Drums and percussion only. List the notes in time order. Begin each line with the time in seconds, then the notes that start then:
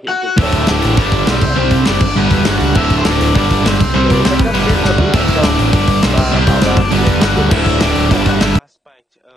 0.38 kick, open hi-hat
0.52 kick, open hi-hat
0.67 snare, open hi-hat
0.82 open hi-hat
0.97 kick, open hi-hat
1.12 kick, open hi-hat
1.27 snare, open hi-hat
1.41 kick, crash
1.71 kick, open hi-hat
1.85 snare, open hi-hat
2.01 kick, crash
2.31 kick, open hi-hat
2.45 snare, open hi-hat
2.60 open hi-hat
2.75 kick, crash
2.90 kick, open hi-hat
3.05 snare, open hi-hat
3.21 open hi-hat
3.35 kick, open hi-hat
3.51 kick, open hi-hat
3.66 snare, open hi-hat
3.80 kick, crash
4.10 kick, open hi-hat
4.25 snare, open hi-hat
4.39 kick, open hi-hat
4.55 open hi-hat
4.69 kick, open hi-hat
4.85 snare
4.98 floor tom
5.14 kick, open hi-hat, crash
5.28 kick, open hi-hat
5.43 snare, open hi-hat
5.59 open hi-hat
5.73 kick, open hi-hat
5.88 kick, open hi-hat
6.03 snare, open hi-hat
6.17 kick, crash
6.47 kick, open hi-hat
6.62 snare, open hi-hat
6.77 kick, open hi-hat
6.92 open hi-hat
7.06 kick, open hi-hat
7.21 snare, open hi-hat
7.37 open hi-hat
7.51 kick, crash
7.66 kick, open hi-hat
7.81 snare, open hi-hat
7.96 open hi-hat
8.11 kick, open hi-hat
8.26 kick, open hi-hat
8.41 snare, open hi-hat
8.55 kick, open hi-hat